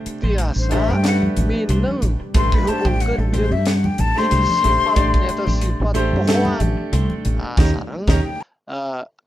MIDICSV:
0, 0, Header, 1, 9, 480
1, 0, Start_track
1, 0, Tempo, 653595
1, 1730, Time_signature, 4, 2, 24, 8
1, 6190, End_track
2, 0, Start_track
2, 0, Title_t, "Flute"
2, 0, Program_c, 0, 73
2, 428, Note_on_c, 0, 72, 76
2, 531, Note_on_c, 0, 76, 82
2, 542, Note_off_c, 0, 72, 0
2, 665, Note_on_c, 0, 79, 90
2, 676, Note_off_c, 0, 76, 0
2, 772, Note_off_c, 0, 79, 0
2, 788, Note_on_c, 0, 78, 83
2, 926, Note_off_c, 0, 78, 0
2, 1741, Note_on_c, 0, 84, 86
2, 1865, Note_on_c, 0, 83, 82
2, 1876, Note_off_c, 0, 84, 0
2, 1972, Note_on_c, 0, 81, 87
2, 1983, Note_off_c, 0, 83, 0
2, 2106, Note_on_c, 0, 79, 85
2, 2117, Note_off_c, 0, 81, 0
2, 2213, Note_on_c, 0, 78, 76
2, 2224, Note_off_c, 0, 79, 0
2, 2345, Note_on_c, 0, 69, 66
2, 2356, Note_off_c, 0, 78, 0
2, 2458, Note_on_c, 0, 72, 92
2, 2469, Note_off_c, 0, 69, 0
2, 2585, Note_on_c, 0, 76, 82
2, 2596, Note_off_c, 0, 72, 0
2, 2695, Note_on_c, 0, 78, 75
2, 2706, Note_off_c, 0, 76, 0
2, 2832, Note_on_c, 0, 79, 83
2, 2843, Note_off_c, 0, 78, 0
2, 2939, Note_on_c, 0, 81, 93
2, 2950, Note_off_c, 0, 79, 0
2, 3070, Note_on_c, 0, 84, 98
2, 3081, Note_off_c, 0, 81, 0
2, 4265, Note_off_c, 0, 84, 0
2, 6044, Note_on_c, 0, 79, 75
2, 6186, Note_off_c, 0, 79, 0
2, 6190, End_track
3, 0, Start_track
3, 0, Title_t, "Clean electric guitar"
3, 0, Program_c, 1, 27
3, 176, Note_on_c, 1, 72, 64
3, 181, Note_on_c, 1, 67, 51
3, 184, Note_on_c, 1, 62, 48
3, 277, Note_off_c, 1, 67, 0
3, 279, Note_off_c, 1, 62, 0
3, 280, Note_off_c, 1, 72, 0
3, 525, Note_on_c, 1, 57, 72
3, 528, Note_on_c, 1, 62, 79
3, 532, Note_on_c, 1, 67, 83
3, 533, Note_on_c, 1, 72, 85
3, 644, Note_off_c, 1, 72, 0
3, 647, Note_off_c, 1, 67, 0
3, 648, Note_off_c, 1, 62, 0
3, 656, Note_off_c, 1, 57, 0
3, 1245, Note_on_c, 1, 57, 85
3, 1247, Note_on_c, 1, 62, 87
3, 1249, Note_on_c, 1, 67, 86
3, 1250, Note_on_c, 1, 72, 100
3, 1399, Note_off_c, 1, 57, 0
3, 1400, Note_off_c, 1, 62, 0
3, 1400, Note_off_c, 1, 67, 0
3, 1401, Note_off_c, 1, 72, 0
3, 1721, Note_on_c, 1, 57, 76
3, 1725, Note_on_c, 1, 62, 75
3, 1729, Note_on_c, 1, 67, 76
3, 1730, Note_on_c, 1, 72, 85
3, 1877, Note_off_c, 1, 57, 0
3, 1879, Note_off_c, 1, 62, 0
3, 1881, Note_off_c, 1, 67, 0
3, 1881, Note_off_c, 1, 72, 0
3, 2090, Note_on_c, 1, 72, 54
3, 2096, Note_on_c, 1, 67, 50
3, 2099, Note_on_c, 1, 62, 41
3, 2197, Note_off_c, 1, 62, 0
3, 2199, Note_off_c, 1, 67, 0
3, 2199, Note_off_c, 1, 72, 0
3, 2444, Note_on_c, 1, 57, 86
3, 2447, Note_on_c, 1, 62, 81
3, 2448, Note_on_c, 1, 67, 87
3, 2453, Note_on_c, 1, 72, 85
3, 2565, Note_off_c, 1, 72, 0
3, 2567, Note_off_c, 1, 67, 0
3, 2570, Note_off_c, 1, 62, 0
3, 2576, Note_off_c, 1, 57, 0
3, 3165, Note_on_c, 1, 57, 75
3, 3169, Note_on_c, 1, 62, 83
3, 3170, Note_on_c, 1, 67, 88
3, 3172, Note_on_c, 1, 72, 78
3, 3319, Note_off_c, 1, 57, 0
3, 3321, Note_off_c, 1, 62, 0
3, 3322, Note_off_c, 1, 67, 0
3, 3322, Note_off_c, 1, 72, 0
3, 3644, Note_on_c, 1, 57, 86
3, 3648, Note_on_c, 1, 62, 91
3, 3650, Note_on_c, 1, 67, 91
3, 3651, Note_on_c, 1, 72, 103
3, 3799, Note_off_c, 1, 57, 0
3, 3801, Note_off_c, 1, 62, 0
3, 3802, Note_off_c, 1, 67, 0
3, 3802, Note_off_c, 1, 72, 0
3, 4017, Note_on_c, 1, 72, 56
3, 4021, Note_on_c, 1, 67, 57
3, 4025, Note_on_c, 1, 62, 48
3, 4120, Note_off_c, 1, 67, 0
3, 4121, Note_off_c, 1, 62, 0
3, 4123, Note_off_c, 1, 72, 0
3, 4366, Note_on_c, 1, 57, 80
3, 4369, Note_on_c, 1, 62, 95
3, 4372, Note_on_c, 1, 67, 98
3, 4373, Note_on_c, 1, 72, 94
3, 4489, Note_off_c, 1, 72, 0
3, 4491, Note_off_c, 1, 67, 0
3, 4493, Note_off_c, 1, 62, 0
3, 4497, Note_off_c, 1, 57, 0
3, 5087, Note_on_c, 1, 57, 91
3, 5087, Note_on_c, 1, 62, 85
3, 5089, Note_on_c, 1, 67, 97
3, 5091, Note_on_c, 1, 72, 93
3, 5240, Note_off_c, 1, 57, 0
3, 5240, Note_off_c, 1, 62, 0
3, 5241, Note_off_c, 1, 67, 0
3, 5242, Note_off_c, 1, 72, 0
3, 5566, Note_on_c, 1, 63, 83
3, 5569, Note_on_c, 1, 67, 87
3, 5573, Note_on_c, 1, 70, 83
3, 5651, Note_off_c, 1, 63, 0
3, 5651, Note_off_c, 1, 67, 0
3, 5652, Note_off_c, 1, 70, 0
3, 5934, Note_on_c, 1, 70, 107
3, 5937, Note_on_c, 1, 67, 93
3, 5941, Note_on_c, 1, 63, 81
3, 6007, Note_off_c, 1, 67, 0
3, 6008, Note_off_c, 1, 63, 0
3, 6008, Note_off_c, 1, 70, 0
3, 6190, End_track
4, 0, Start_track
4, 0, Title_t, "Grand piano"
4, 0, Program_c, 2, 0
4, 0, Note_on_c, 2, 57, 71
4, 0, Note_on_c, 2, 62, 65
4, 0, Note_on_c, 2, 67, 66
4, 0, Note_on_c, 2, 72, 78
4, 402, Note_off_c, 2, 57, 0
4, 406, Note_off_c, 2, 62, 0
4, 408, Note_off_c, 2, 67, 0
4, 410, Note_off_c, 2, 72, 0
4, 519, Note_on_c, 2, 57, 78
4, 525, Note_on_c, 2, 62, 67
4, 528, Note_on_c, 2, 67, 70
4, 534, Note_on_c, 2, 72, 78
4, 733, Note_off_c, 2, 57, 0
4, 736, Note_off_c, 2, 62, 0
4, 738, Note_off_c, 2, 67, 0
4, 741, Note_off_c, 2, 72, 0
4, 755, Note_on_c, 2, 57, 73
4, 757, Note_on_c, 2, 62, 72
4, 761, Note_on_c, 2, 67, 69
4, 766, Note_on_c, 2, 71, 80
4, 1600, Note_off_c, 2, 57, 0
4, 1601, Note_off_c, 2, 62, 0
4, 1603, Note_off_c, 2, 67, 0
4, 1606, Note_off_c, 2, 71, 0
4, 1721, Note_on_c, 2, 57, 69
4, 1721, Note_on_c, 2, 62, 66
4, 1728, Note_on_c, 2, 67, 68
4, 1735, Note_on_c, 2, 71, 81
4, 1935, Note_off_c, 2, 57, 0
4, 1935, Note_off_c, 2, 62, 0
4, 1939, Note_off_c, 2, 67, 0
4, 1942, Note_off_c, 2, 71, 0
4, 1955, Note_on_c, 2, 57, 66
4, 1965, Note_on_c, 2, 62, 63
4, 1965, Note_on_c, 2, 67, 66
4, 1971, Note_on_c, 2, 72, 72
4, 2800, Note_off_c, 2, 57, 0
4, 2805, Note_off_c, 2, 62, 0
4, 2805, Note_off_c, 2, 67, 0
4, 2808, Note_off_c, 2, 72, 0
4, 3053, Note_on_c, 2, 57, 76
4, 3055, Note_on_c, 2, 62, 69
4, 3060, Note_on_c, 2, 67, 66
4, 3066, Note_on_c, 2, 72, 88
4, 3362, Note_off_c, 2, 57, 0
4, 3363, Note_off_c, 2, 62, 0
4, 3365, Note_off_c, 2, 67, 0
4, 3368, Note_off_c, 2, 72, 0
4, 3403, Note_on_c, 2, 57, 79
4, 3408, Note_on_c, 2, 62, 69
4, 3414, Note_on_c, 2, 67, 75
4, 3418, Note_on_c, 2, 72, 83
4, 3616, Note_off_c, 2, 57, 0
4, 3619, Note_off_c, 2, 62, 0
4, 3622, Note_off_c, 2, 67, 0
4, 3624, Note_off_c, 2, 72, 0
4, 3636, Note_on_c, 2, 57, 81
4, 3642, Note_on_c, 2, 62, 76
4, 3649, Note_on_c, 2, 74, 88
4, 3650, Note_on_c, 2, 67, 70
4, 4273, Note_off_c, 2, 57, 0
4, 4275, Note_off_c, 2, 62, 0
4, 4279, Note_off_c, 2, 67, 0
4, 4279, Note_off_c, 2, 74, 0
4, 4362, Note_on_c, 2, 57, 92
4, 4366, Note_on_c, 2, 62, 81
4, 4373, Note_on_c, 2, 67, 93
4, 4377, Note_on_c, 2, 72, 106
4, 4576, Note_off_c, 2, 57, 0
4, 4578, Note_off_c, 2, 62, 0
4, 4581, Note_off_c, 2, 67, 0
4, 4583, Note_off_c, 2, 72, 0
4, 4606, Note_on_c, 2, 57, 96
4, 4612, Note_on_c, 2, 62, 85
4, 4616, Note_on_c, 2, 67, 86
4, 4620, Note_on_c, 2, 69, 107
4, 5445, Note_off_c, 2, 57, 0
4, 5448, Note_off_c, 2, 62, 0
4, 5450, Note_off_c, 2, 67, 0
4, 5452, Note_off_c, 2, 69, 0
4, 5565, Note_on_c, 2, 67, 89
4, 5566, Note_on_c, 2, 61, 96
4, 5568, Note_on_c, 2, 63, 94
4, 5649, Note_off_c, 2, 67, 0
4, 5650, Note_off_c, 2, 61, 0
4, 5651, Note_off_c, 2, 63, 0
4, 5939, Note_on_c, 2, 61, 98
4, 5939, Note_on_c, 2, 63, 97
4, 5940, Note_on_c, 2, 67, 97
4, 6009, Note_off_c, 2, 61, 0
4, 6010, Note_off_c, 2, 63, 0
4, 6010, Note_off_c, 2, 67, 0
4, 6190, End_track
5, 0, Start_track
5, 0, Title_t, "Ambient pad"
5, 0, Program_c, 3, 92
5, 0, Note_on_c, 3, 48, 80
5, 0, Note_on_c, 3, 55, 70
5, 0, Note_on_c, 3, 57, 74
5, 0, Note_on_c, 3, 62, 62
5, 0, Note_on_c, 3, 67, 79
5, 5536, Note_off_c, 3, 62, 0
5, 5537, Note_off_c, 3, 48, 0
5, 5544, Note_off_c, 3, 57, 0
5, 5573, Note_on_c, 3, 49, 77
5, 5574, Note_on_c, 3, 58, 72
5, 5577, Note_on_c, 3, 63, 74
5, 6190, Note_off_c, 3, 49, 0
5, 6190, Note_off_c, 3, 55, 0
5, 6190, Note_off_c, 3, 58, 0
5, 6190, Note_off_c, 3, 63, 0
5, 6190, Note_off_c, 3, 67, 0
5, 6190, End_track
6, 0, Start_track
6, 0, Title_t, "Fretless electric bass"
6, 0, Program_c, 4, 35
6, 169, Note_on_c, 4, 33, 74
6, 361, Note_off_c, 4, 33, 0
6, 412, Note_on_c, 4, 33, 80
6, 651, Note_on_c, 4, 43, 76
6, 662, Note_off_c, 4, 33, 0
6, 929, Note_off_c, 4, 43, 0
6, 1005, Note_on_c, 4, 33, 84
6, 1108, Note_off_c, 4, 33, 0
6, 1241, Note_on_c, 4, 36, 82
6, 1346, Note_off_c, 4, 36, 0
6, 1487, Note_on_c, 4, 33, 81
6, 1589, Note_off_c, 4, 33, 0
6, 1724, Note_on_c, 4, 33, 94
6, 1828, Note_off_c, 4, 33, 0
6, 2096, Note_on_c, 4, 33, 73
6, 2286, Note_off_c, 4, 33, 0
6, 2336, Note_on_c, 4, 33, 82
6, 2575, Note_on_c, 4, 43, 81
6, 2586, Note_off_c, 4, 33, 0
6, 2852, Note_off_c, 4, 43, 0
6, 2931, Note_on_c, 4, 33, 96
6, 3032, Note_off_c, 4, 33, 0
6, 3172, Note_on_c, 4, 36, 88
6, 3273, Note_off_c, 4, 36, 0
6, 3414, Note_on_c, 4, 33, 90
6, 3514, Note_off_c, 4, 33, 0
6, 3647, Note_on_c, 4, 33, 96
6, 3750, Note_off_c, 4, 33, 0
6, 4018, Note_on_c, 4, 33, 78
6, 4207, Note_off_c, 4, 33, 0
6, 4259, Note_on_c, 4, 33, 81
6, 4496, Note_on_c, 4, 43, 82
6, 4507, Note_off_c, 4, 33, 0
6, 4772, Note_off_c, 4, 43, 0
6, 4850, Note_on_c, 4, 33, 101
6, 4951, Note_off_c, 4, 33, 0
6, 5088, Note_on_c, 4, 36, 90
6, 5190, Note_off_c, 4, 36, 0
6, 5328, Note_on_c, 4, 33, 89
6, 5430, Note_off_c, 4, 33, 0
6, 5564, Note_on_c, 4, 39, 94
6, 5663, Note_off_c, 4, 39, 0
6, 5930, Note_on_c, 4, 39, 82
6, 6016, Note_off_c, 4, 39, 0
6, 6190, End_track
7, 0, Start_track
7, 0, Title_t, "Muted clean electric guitar strokes"
7, 46, Note_on_c, 9, 29, 42
7, 120, Note_off_c, 9, 29, 0
7, 284, Note_on_c, 9, 29, 41
7, 357, Note_off_c, 9, 29, 0
7, 411, Note_on_c, 9, 29, 40
7, 485, Note_off_c, 9, 29, 0
7, 653, Note_on_c, 9, 29, 36
7, 726, Note_off_c, 9, 29, 0
7, 895, Note_on_c, 9, 29, 40
7, 969, Note_off_c, 9, 29, 0
7, 1136, Note_on_c, 9, 29, 46
7, 1210, Note_off_c, 9, 29, 0
7, 1484, Note_on_c, 9, 29, 43
7, 1557, Note_off_c, 9, 29, 0
7, 1615, Note_on_c, 9, 29, 43
7, 1689, Note_off_c, 9, 29, 0
7, 1966, Note_on_c, 9, 29, 37
7, 2040, Note_off_c, 9, 29, 0
7, 2205, Note_on_c, 9, 29, 41
7, 2278, Note_off_c, 9, 29, 0
7, 2333, Note_on_c, 9, 29, 35
7, 2406, Note_off_c, 9, 29, 0
7, 2574, Note_on_c, 9, 29, 41
7, 2647, Note_off_c, 9, 29, 0
7, 2815, Note_on_c, 9, 29, 43
7, 2889, Note_off_c, 9, 29, 0
7, 3055, Note_on_c, 9, 29, 43
7, 3128, Note_off_c, 9, 29, 0
7, 3404, Note_on_c, 9, 29, 34
7, 3477, Note_off_c, 9, 29, 0
7, 3536, Note_on_c, 9, 29, 42
7, 3609, Note_off_c, 9, 29, 0
7, 3885, Note_on_c, 9, 29, 42
7, 3959, Note_off_c, 9, 29, 0
7, 4126, Note_on_c, 9, 29, 41
7, 4200, Note_off_c, 9, 29, 0
7, 4261, Note_on_c, 9, 29, 46
7, 4334, Note_off_c, 9, 29, 0
7, 4498, Note_on_c, 9, 29, 48
7, 4571, Note_off_c, 9, 29, 0
7, 4736, Note_on_c, 9, 29, 53
7, 4809, Note_off_c, 9, 29, 0
7, 4974, Note_on_c, 9, 29, 48
7, 5047, Note_off_c, 9, 29, 0
7, 5330, Note_on_c, 9, 29, 42
7, 5403, Note_off_c, 9, 29, 0
7, 5456, Note_on_c, 9, 29, 48
7, 5530, Note_off_c, 9, 29, 0
7, 6190, End_track
8, 0, Start_track
8, 0, Title_t, "Muted fretless electric bass strokes"
8, 46, Note_on_c, 9, 29, 33
8, 119, Note_off_c, 9, 29, 0
8, 1974, Note_on_c, 9, 29, 36
8, 2047, Note_off_c, 9, 29, 0
8, 3303, Note_on_c, 9, 29, 37
8, 3377, Note_off_c, 9, 29, 0
8, 3889, Note_on_c, 9, 29, 34
8, 3962, Note_off_c, 9, 29, 0
8, 5460, Note_on_c, 9, 29, 36
8, 5533, Note_off_c, 9, 29, 0
8, 6190, End_track
9, 0, Start_track
9, 0, Title_t, "Drums"
9, 44, Note_on_c, 9, 42, 64
9, 118, Note_off_c, 9, 42, 0
9, 174, Note_on_c, 9, 63, 69
9, 247, Note_off_c, 9, 63, 0
9, 281, Note_on_c, 9, 42, 85
9, 354, Note_off_c, 9, 42, 0
9, 520, Note_on_c, 9, 42, 59
9, 525, Note_on_c, 9, 64, 65
9, 593, Note_off_c, 9, 42, 0
9, 598, Note_off_c, 9, 64, 0
9, 762, Note_on_c, 9, 42, 78
9, 770, Note_on_c, 9, 38, 99
9, 835, Note_off_c, 9, 42, 0
9, 843, Note_off_c, 9, 38, 0
9, 895, Note_on_c, 9, 63, 74
9, 969, Note_off_c, 9, 63, 0
9, 1003, Note_on_c, 9, 42, 63
9, 1011, Note_on_c, 9, 63, 72
9, 1011, Note_on_c, 9, 64, 60
9, 1076, Note_off_c, 9, 42, 0
9, 1085, Note_off_c, 9, 63, 0
9, 1085, Note_off_c, 9, 64, 0
9, 1240, Note_on_c, 9, 42, 73
9, 1314, Note_off_c, 9, 42, 0
9, 1381, Note_on_c, 9, 63, 59
9, 1455, Note_off_c, 9, 63, 0
9, 1484, Note_on_c, 9, 42, 61
9, 1491, Note_on_c, 9, 64, 62
9, 1557, Note_off_c, 9, 42, 0
9, 1564, Note_off_c, 9, 64, 0
9, 1722, Note_on_c, 9, 42, 79
9, 1723, Note_on_c, 9, 36, 104
9, 1795, Note_off_c, 9, 42, 0
9, 1796, Note_off_c, 9, 36, 0
9, 1853, Note_on_c, 9, 36, 87
9, 1926, Note_off_c, 9, 36, 0
9, 1964, Note_on_c, 9, 42, 62
9, 2037, Note_off_c, 9, 42, 0
9, 2093, Note_on_c, 9, 36, 71
9, 2103, Note_on_c, 9, 63, 64
9, 2167, Note_off_c, 9, 36, 0
9, 2176, Note_off_c, 9, 63, 0
9, 2206, Note_on_c, 9, 42, 76
9, 2279, Note_off_c, 9, 42, 0
9, 2451, Note_on_c, 9, 42, 59
9, 2454, Note_on_c, 9, 64, 66
9, 2524, Note_off_c, 9, 42, 0
9, 2528, Note_off_c, 9, 64, 0
9, 2685, Note_on_c, 9, 42, 75
9, 2693, Note_on_c, 9, 38, 95
9, 2758, Note_off_c, 9, 42, 0
9, 2766, Note_off_c, 9, 38, 0
9, 2821, Note_on_c, 9, 63, 76
9, 2895, Note_off_c, 9, 63, 0
9, 2925, Note_on_c, 9, 42, 60
9, 2929, Note_on_c, 9, 63, 71
9, 2929, Note_on_c, 9, 64, 64
9, 2998, Note_off_c, 9, 42, 0
9, 3003, Note_off_c, 9, 63, 0
9, 3003, Note_off_c, 9, 64, 0
9, 3065, Note_on_c, 9, 38, 30
9, 3138, Note_off_c, 9, 38, 0
9, 3166, Note_on_c, 9, 42, 74
9, 3240, Note_off_c, 9, 42, 0
9, 3296, Note_on_c, 9, 63, 70
9, 3369, Note_off_c, 9, 63, 0
9, 3408, Note_on_c, 9, 42, 63
9, 3408, Note_on_c, 9, 64, 76
9, 3481, Note_off_c, 9, 42, 0
9, 3481, Note_off_c, 9, 64, 0
9, 3644, Note_on_c, 9, 42, 82
9, 3646, Note_on_c, 9, 36, 100
9, 3718, Note_off_c, 9, 42, 0
9, 3719, Note_off_c, 9, 36, 0
9, 3774, Note_on_c, 9, 36, 88
9, 3848, Note_off_c, 9, 36, 0
9, 3883, Note_on_c, 9, 42, 66
9, 3957, Note_off_c, 9, 42, 0
9, 4016, Note_on_c, 9, 63, 78
9, 4089, Note_off_c, 9, 63, 0
9, 4123, Note_on_c, 9, 42, 85
9, 4197, Note_off_c, 9, 42, 0
9, 4364, Note_on_c, 9, 64, 66
9, 4369, Note_on_c, 9, 42, 67
9, 4437, Note_off_c, 9, 64, 0
9, 4442, Note_off_c, 9, 42, 0
9, 4609, Note_on_c, 9, 42, 79
9, 4617, Note_on_c, 9, 38, 109
9, 4682, Note_off_c, 9, 42, 0
9, 4690, Note_off_c, 9, 38, 0
9, 4737, Note_on_c, 9, 63, 73
9, 4810, Note_off_c, 9, 63, 0
9, 4848, Note_on_c, 9, 42, 65
9, 4848, Note_on_c, 9, 63, 67
9, 4848, Note_on_c, 9, 64, 59
9, 4922, Note_off_c, 9, 42, 0
9, 4922, Note_off_c, 9, 63, 0
9, 4922, Note_off_c, 9, 64, 0
9, 5088, Note_on_c, 9, 42, 75
9, 5162, Note_off_c, 9, 42, 0
9, 5212, Note_on_c, 9, 63, 58
9, 5286, Note_off_c, 9, 63, 0
9, 5323, Note_on_c, 9, 42, 62
9, 5326, Note_on_c, 9, 64, 67
9, 5396, Note_off_c, 9, 42, 0
9, 5399, Note_off_c, 9, 64, 0
9, 5562, Note_on_c, 9, 36, 98
9, 5563, Note_on_c, 9, 64, 96
9, 5571, Note_on_c, 9, 38, 99
9, 5635, Note_off_c, 9, 36, 0
9, 5637, Note_off_c, 9, 64, 0
9, 5645, Note_off_c, 9, 38, 0
9, 5929, Note_on_c, 9, 64, 94
9, 5931, Note_on_c, 9, 36, 84
9, 5936, Note_on_c, 9, 38, 96
9, 6002, Note_off_c, 9, 64, 0
9, 6004, Note_off_c, 9, 36, 0
9, 6010, Note_off_c, 9, 38, 0
9, 6190, End_track
0, 0, End_of_file